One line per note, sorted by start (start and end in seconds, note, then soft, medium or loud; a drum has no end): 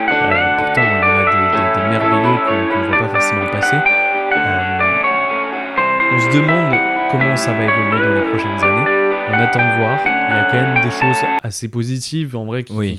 0.00 0.10 A3 medium
0.00 0.10 C#4 medium
0.00 0.10 E4 medium
0.00 0.11 E4 medium
0.00 0.58 A4 medium
0.00 0.11 C#5 medium
0.08 0.81 D2 loud
0.08 0.56 D3 medium
0.08 0.57 D4 medium
0.08 0.50 F#4 medium
0.08 0.57 F#4 medium
0.08 0.50 A4 medium
0.08 0.60 A4 loud
0.08 0.50 D5 medium
0.08 0.30 F#5 loud
0.08 tambourine medium
0.31 1.29 D4 medium
0.31 0.76 F#5 loud
0.58 0.81 D3 medium
0.58 0.82 D4 medium
0.58 0.97 F#4 medium
0.58 0.82 F#4 medium
0.58 0.97 A4 medium
0.58 0.81 A4 medium
0.58 0.97 D5 medium
0.77 1.01 E5 medium
0.82 1.05 D4 soft
0.82 1.06 F#4 soft
0.82 1.05 A4 medium
0.82 tambourine medium
1.03 1.52 D3 medium
1.03 1.53 D4 medium
1.03 1.52 F#4 medium
1.03 1.52 A4 medium
1.03 1.28 D5 medium
1.03 1.52 D5 medium
1.03 tambourine soft
1.07 1.53 F#4 medium
1.07 1.53 A4 medium
1.27 1.53 D4 medium
1.27 2.42 E5 medium
1.42 tambourine soft
1.52 2.23 A1 loud
1.52 1.99 A2 medium
1.52 2.00 A3 medium
1.52 2.00 C#4 medium
1.52 1.92 E4 medium
1.52 2.00 E4 loud
1.52 1.92 A4 medium
1.52 2.00 A4 medium
1.52 1.92 C#5 medium
1.52 tambourine loud
1.77 2.69 C#4 medium
1.77 tambourine soft
1.99 2.23 A3 medium
1.99 2.24 C#4 medium
1.99 2.39 E4 medium
1.99 2.24 E4 medium
1.99 2.39 A4 medium
1.99 2.23 A4 medium
1.99 2.39 C#5 medium
1.99 2.11 E5 medium
1.99 tambourine soft
2.12 2.23 C#5 medium
2.23 2.48 C#4 soft
2.23 2.47 E4 soft
2.23 2.47 A4 medium
2.23 2.35 B4 medium
2.23 tambourine loud
2.37 2.46 E5 medium
2.46 2.71 A3 medium
2.46 2.71 C#4 medium
2.46 2.93 E4 medium
2.46 2.93 A4 medium
2.46 2.93 C#5 medium
2.46 2.69 C#5 medium
2.51 2.71 E4 medium
2.51 2.70 A4 medium
2.71 2.94 C#4 soft
2.71 2.95 E4 medium
2.71 2.94 A4 medium
2.71 2.93 B4 medium
2.93 3.11 G1 medium
2.93 3.41 G2 medium
2.93 3.41 D3 medium
2.93 3.40 G3 medium
2.93 3.40 B3 medium
2.93 3.42 D4 medium
2.93 3.41 G4 medium
2.93 2.99 D5 medium
3.15 4.35 G3 medium
3.15 3.65 D5 medium
3.41 3.64 G3 medium
3.41 3.65 B3 medium
3.41 3.64 D4 medium
3.41 3.63 G4 medium
3.63 3.88 G3 soft
3.63 3.88 B3 soft
3.63 3.89 D4 soft
3.63 3.88 G4 soft
3.63 3.85 F#5 medium
3.86 4.12 G3 medium
3.86 4.12 B3 medium
3.86 4.31 G5 loud
3.90 4.13 D4 medium
3.90 4.11 G4 medium
4.13 4.36 G3 soft
4.13 4.35 B3 soft
4.13 4.36 D4 soft
4.13 4.36 G4 soft
4.31 4.53 D2 medium
4.31 4.82 F#5 loud
4.36 4.80 D3 medium
4.36 4.81 A3 medium
4.36 4.83 C#4 medium
4.36 4.83 F#4 medium
4.59 5.78 D3 medium
4.80 5.06 D3 medium
4.80 5.06 A3 medium
4.80 5.07 C#4 medium
4.80 5.04 D5 medium
4.85 5.06 F#4 medium
5.04 5.31 C#4 soft
5.04 5.30 F#4 soft
5.04 5.49 C#5 medium
5.09 5.29 A3 soft
5.30 5.54 D3 medium
5.30 5.54 A3 medium
5.30 5.52 C#4 medium
5.30 5.51 F#4 medium
5.52 5.77 A3 soft
5.52 5.77 C#4 soft
5.52 5.77 F#4 soft
5.77 5.95 C2 medium
5.77 6.25 C3 medium
5.77 6.23 E3 medium
5.77 6.25 G3 medium
5.77 6.25 C4 medium
5.77 6.26 E4 medium
5.77 5.99 C5 medium
6.00 7.20 E3 medium
6.00 6.48 C5 medium
6.24 6.48 E3 medium
6.24 6.49 G3 medium
6.24 6.48 C4 medium
6.24 6.46 E4 medium
6.47 6.71 G3 soft
6.47 6.72 C4 soft
6.47 6.72 E4 soft
6.47 6.71 E5 medium
6.71 6.95 E3 medium
6.71 6.96 G3 medium
6.71 6.97 C4 medium
6.71 6.95 E4 medium
6.71 7.17 F#5 loud
6.96 7.20 G3 soft
6.96 7.21 C4 soft
6.96 7.20 E4 soft
7.19 7.37 A1 medium
7.19 7.67 A2 medium
7.19 7.67 E3 medium
7.19 7.68 G3 medium
7.19 7.68 C#4 medium
7.19 7.68 E4 medium
7.19 7.68 E5 medium
7.43 8.62 E3 medium
7.68 7.91 E3 soft
7.68 7.92 G3 medium
7.68 7.91 C#4 medium
7.68 7.91 E4 medium
7.68 7.92 C#5 medium
7.92 8.14 G3 soft
7.92 8.15 C#4 soft
7.92 8.15 E4 soft
7.92 8.36 B4 medium
8.14 8.62 E3 soft
8.14 8.62 G3 medium
8.14 8.63 C#4 medium
8.14 8.64 E4 medium
8.39 8.62 E4 medium
8.62 8.81 G1 medium
8.62 9.10 G2 medium
8.62 9.10 D3 medium
8.62 9.09 G3 medium
8.62 9.10 B3 medium
8.62 9.13 D4 medium
8.62 9.11 G4 medium
8.62 8.85 D5 medium
8.86 10.05 G3 medium
8.86 9.35 D5 medium
9.10 9.34 G3 medium
9.10 9.34 B3 medium
9.10 9.35 D4 medium
9.10 9.34 G4 medium
9.33 9.58 B3 soft
9.33 9.59 D4 soft
9.33 9.58 G4 soft
9.33 9.58 F#5 medium
9.38 9.57 G3 soft
9.59 10.05 G3 medium
9.59 10.06 B3 medium
9.59 10.06 D4 medium
9.59 10.07 G4 medium
9.59 10.06 G5 medium
9.82 10.05 G4 medium
10.05 10.23 D2 medium
10.05 10.53 D3 medium
10.05 10.52 F#3 medium
10.05 10.52 A3 medium
10.05 10.53 C#4 medium
10.05 10.54 F#4 medium
10.05 10.30 F#5 loud
10.30 11.39 F#3 medium
10.30 10.76 F#5 medium
10.53 10.98 F#3 medium
10.53 10.99 A3 medium
10.53 10.99 C#4 medium
10.53 11.00 F#4 medium
10.76 11.23 F#4 medium
10.76 10.82 G5 medium
10.99 11.23 F#3 medium
10.99 11.24 A3 medium
10.99 11.23 C#4 medium
10.99 11.22 F#4 medium
10.99 11.39 A5 medium
11.23 11.39 A3 soft
11.23 11.39 C#4 soft
11.23 11.39 F#4 soft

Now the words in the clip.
Euh, pourtant, il y en a des, des- des merveilleux qu'on qu'on voit pas forcément passer. Euh, on se demande comment ça va évoluer dans les prochaines années. On attend de voir. Il y a quand même des choses assez positives en vrai qui, Oui.